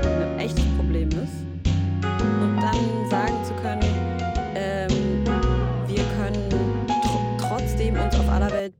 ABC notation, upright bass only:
X:1
M:4/4
L:1/8
Q:"Swing" 1/4=111
K:Abdor
V:1 name="Upright bass" clef=bass
E,,2 D,,2 F,,2 G,,2 | A,,2 B,,2 G,,2 F,,2 | E,,2 D,,2 C,,2 B,,,2 | A,,, z B,,,2 C,,2 D,, z |]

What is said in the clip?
ein echtes Problem ist. Und dann sagen zu können, ähm, wir können tr trotzdem uns auf aller Welt